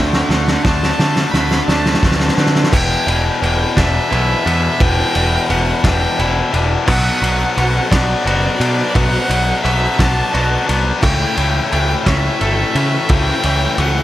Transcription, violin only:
Already playing: G5
0.31 F#5
0.63 A5
1.32 B5
1.67 A5
2.73 G5
3.42 G5
3.78 E5
4.81 G5
5.51 F#5
5.84 G5
6.90 F#5
7.57 F#5
7.91 D5
8.95 F#5
9.63 E5
9.98 A5
11.02 G5
11.71 G5
12.06 E5
13.10 G5
13.80 F#5

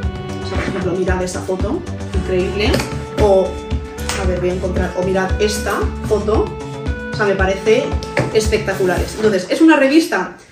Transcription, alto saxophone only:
0.02 F#4
2.13 F#4
2.66 A4
3.18 A4
3.97 B4
4.76 A4
5.29 B4
5.81 A4
6.08 G4
6.34 A4
6.87 B4
7.39 A4

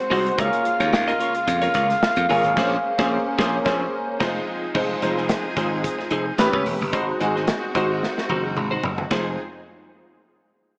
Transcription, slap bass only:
0.11 C2
0.38 C#2
0.80 D#2
0.93 D#2
1.48 F2
1.75 C#2
2.17 F2
2.29 G1
2.44 G#1
2.57 A#1
2.99 A#1
3.38 A#1
3.65 A#1
4.20 F1
4.75 F1
5.02 F1
5.57 G#1
6.11 F1
6.38 A1
6.53 C#2
6.66 E1
6.81 F#1
6.93 G#1
7.21 G#1
7.75 G#1
8.29 F#1
8.57 G#1
8.85 F#1
9.11 F1

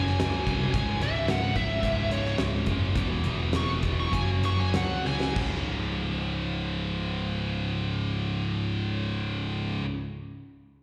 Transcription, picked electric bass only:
Already playing: F#1
0.21 C#2
0.47 C2
0.74 C#1
1.01 C#1
1.29 C#1
1.56 C#1
1.83 C#1
2.40 C#1
2.67 F#1
2.96 E1
3.25 E1
3.54 E1
3.83 E1
4.13 F#1
4.44 F#1
4.75 C#2
5.06 C#2
5.36 C#1

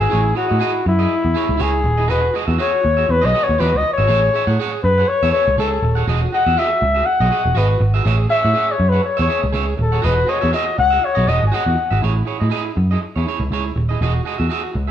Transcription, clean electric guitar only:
0.00 F#4 G#4 E5
0.09 E4 G#4 C#5
0.23 muted clean electric guitar stroke
0.35 E4 G#4 C#5
0.48 E4 G#4 D#5
0.59 E4 G#4 D#5
0.73 muted clean electric guitar stroke
0.85 muted clean electric guitar stroke
0.99 E4 G#4 D#5
1.23 muted clean electric guitar stroke
1.34 E4 G#4 C#5
1.48 muted clean electric guitar stroke
1.57 E4 G#4 C#5
1.73 muted clean electric guitar stroke
1.84 muted clean electric guitar stroke
1.97 E4 G#4 D#5
2.08 F#4 G#4 D#5
2.22 muted clean electric guitar stroke
2.34 F#4 G#4 D#5
2.47 F#4 G#4 E5
2.58 F#4 G#4 E5
2.73 muted clean electric guitar stroke
2.83 muted clean electric guitar stroke
2.97 F#4 G#4 E5
3.08 muted clean electric guitar stroke
3.21 F#4 G#4 D#5
3.33 F#4 G#4 D#5
3.46 muted clean electric guitar stroke
3.58 F#4 G#4 D#5
3.73 muted clean electric guitar stroke
3.82 muted clean electric guitar stroke
3.98 F#4 G#4 E5
4.08 G#4 C#5 E5
4.23 muted clean electric guitar stroke
4.34 G#4 C#5 E5
4.47 G#4 C#5 F#5
4.59 G#4 C#5 F#5
4.73 muted clean electric guitar stroke
4.85 muted clean electric guitar stroke
4.98 G#4 C#5 F#5
5.08 muted clean electric guitar stroke
5.23 G#4 C#5 E5
5.32 G#4 C#5 E5
5.47 muted clean electric guitar stroke
5.58 G#4 C#5 E5
5.71 muted clean electric guitar stroke
5.83 muted clean electric guitar stroke
5.95 G#4 C#5 F#5
6.07 F#4 G#4 D#5
6.22 muted clean electric guitar stroke
6.32 F#4 G#4 D#5
6.46 F#4 G#4 E5
6.57 F#4 G#4 E5
6.71 muted clean electric guitar stroke
6.82 muted clean electric guitar stroke
6.95 F#4 G#4 E5
7.06 muted clean electric guitar stroke
7.21 F#4 G#4 D#5
7.30 F#4 G#4 D#5
7.44 muted clean electric guitar stroke
7.55 F#4 G#4 D#5
7.70 muted clean electric guitar stroke
7.80 muted clean electric guitar stroke
7.94 F#4 G#4 E5
8.05 G#4 C#5 E5
8.18 muted clean electric guitar stroke
8.29 G#4 C#5 E5
8.43 G#4 C#5 F#5
8.54 G#4 C#5 F#5
8.68 muted clean electric guitar stroke
8.78 muted clean electric guitar stroke
8.92 G#4 C#5 F#5
9.04 muted clean electric guitar stroke
9.17 G#4 C#5 E5
9.28 G#4 C#5 E5
9.43 muted clean electric guitar stroke
9.52 G#4 C#5 E5
9.67 muted clean electric guitar stroke
9.77 muted clean electric guitar stroke
9.92 G#4 C#5 F#5
10.02 F#4 G#4 D#5
10.16 muted clean electric guitar stroke
10.27 F#4 G#4 D#5
10.41 F#4 G#4 E5
10.52 F#4 G#4 E5
10.67 muted clean electric guitar stroke
10.78 muted clean electric guitar stroke
10.90 F#4 G#4 E5
11.02 muted clean electric guitar stroke
11.15 F#4 G#4 D#5
11.26 F#4 G#4 D#5
11.41 muted clean electric guitar stroke
11.52 F#4 G#4 D#5
11.66 muted clean electric guitar stroke
11.77 muted clean electric guitar stroke
11.91 F#4 G#4 E5
12.02 E4 G#4 C#5
12.15 muted clean electric guitar stroke
12.25 E4 G#4 C#5
12.40 E4 G#4 D#5
12.50 E4 G#4 D#5
12.65 muted clean electric guitar stroke
12.76 muted clean electric guitar stroke
12.91 E4 G#4 D#5
13.02 muted clean electric guitar stroke
13.16 E4 G#4 C#5
13.27 E4 G#4 C#5
13.41 muted clean electric guitar stroke
13.52 E4 G#4 C#5
13.66 muted clean electric guitar stroke
13.76 muted clean electric guitar stroke
13.89 E4 G#4 D#5
14.02 F#4 G#4 D#5
14.15 muted clean electric guitar stroke
14.25 F#4 G#4 D#5
14.38 F#4 G#4 E5
14.49 F#4 G#4 E5
14.63 muted clean electric guitar stroke
14.73 muted clean electric guitar stroke

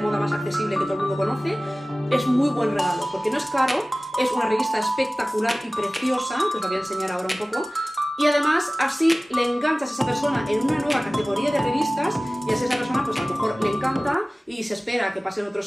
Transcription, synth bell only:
Already playing: E6
0.32 F6
0.54 E6
0.76 D6
1.00 D6
1.22 E6
2.12 D6
2.79 A5
3.02 B5
3.92 C6
4.14 B5
4.37 A5
4.59 A5
4.83 B5
5.73 D6
6.18 C6
6.39 D6
6.62 E6
7.53 F6
7.75 E6
7.97 D6
8.21 D6
8.43 E6
9.34 D6
10.01 A5
10.23 B5
11.14 C6
11.36 B5
11.59 A5
11.81 A5
12.04 B5
12.95 D6
13.40 C6
13.61 D6
13.84 E6

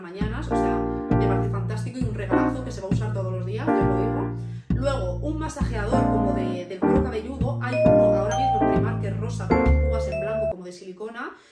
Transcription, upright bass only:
0.21 A#1
1.11 A#1
2.01 A#1
2.91 A#1
3.81 A#1
4.70 A#1
5.61 A#1
6.96 D#2
7.41 A#2
7.86 A#1
8.76 A1
9.51 D#2
9.66 D2

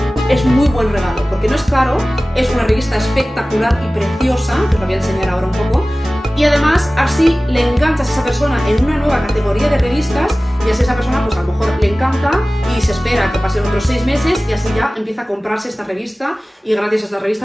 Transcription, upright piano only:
0.46 A3 D4 F#4 A4
0.96 G#3 B3 E4 G#4
1.47 G#3 B3 E4 G#4
1.98 G#3 B3 E4 G#4
2.48 G#3 B3 E4 G#4
2.99 A3 C#4 E4 A4
3.49 A3 C#4 E4 A4
4.01 A3 C#4 E4 A4
4.21 E4 A4
4.51 A3 C#4 E4 A4
5.02 A3 C#4 F#4 A4
5.53 A3 C#4 F#4 A4
6.03 A3 C#4 F#4 A4
6.24 F#4 A4
6.54 A3 C#4 F#4 A4
7.05 A3 D4 F#4 A4
7.56 A3 D4 F#4 A4
8.07 A3 D4 F#4 A4
8.27 F#4 A4
8.56 A3 D4 F#4 A4
9.08 G#3 B3 E4 G#4
9.59 G#3 B3 E4 G#4
10.09 G#3 B3 E4 G#4
10.30 E4 G#4
10.59 G#3 B3 E4 G#4
11.10 A3 C#4 E4 A4
11.61 A3 C#4 E4 A4
12.12 A3 C#4 E4 A4
12.62 A3 C#4 E4 A4
13.12 G#3 B3 E4 G#4
13.63 G#3 B3 E4 G#4
14.14 G#3 B3 E4 G#4
14.35 E4 G#4
14.65 G#3 B3 E4 G#4

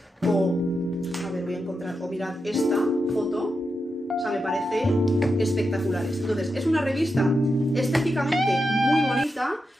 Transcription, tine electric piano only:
0.22 F3 C4 D#4
0.27 G4 A#4
2.54 C4 D4 E4
2.58 A4
2.64 F4
4.10 F5
4.48 A5
4.84 G2 A#3 C4 D4 F4
4.89 A4
7.15 C3 A#3 D4 D#4
7.20 G4

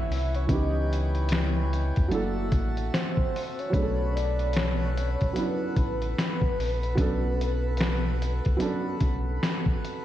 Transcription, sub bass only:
0.10 C2
0.50 C#2
1.98 E2
2.12 F#1
2.53 A1
3.74 B1
5.22 B1
5.77 A1
6.58 A#1
6.98 B1
8.47 C#2
9.01 B1

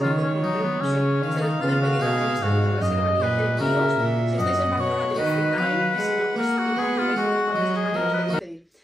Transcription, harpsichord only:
Already playing: A#3 C#4
0.04 D#3
0.44 F#3
0.84 C#3
1.24 D#3
1.63 C#3
1.99 B2 D#4 F#4
2.43 G#2
2.82 F#2
3.20 A#2
3.57 C#3 E4 F#4
3.99 A#2
4.38 F#2
4.78 B2
5.15 D#3 D#4 F#4
5.58 F#3
5.98 G#3
6.36 A#3
6.76 B3
7.16 G#3
7.56 F#3
7.94 F3
8.29 A#3 F#4
8.33 D#3

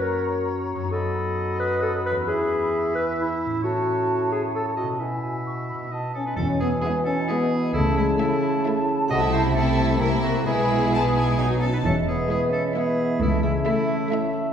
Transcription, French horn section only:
6.16 C#4
6.39 C#4
6.62 B3
6.83 B3
7.06 C#4
7.29 B3
7.74 A3
7.98 G#3
8.18 A3
9.09 F#4
9.32 E4
9.57 C4
10.00 A#3
10.23 A3
10.47 B3
11.62 C#4
11.72 D#4
11.84 C#4
12.08 B3
12.31 B3
12.51 C#4
12.76 B3
13.20 A3
13.43 G#3
13.68 A3

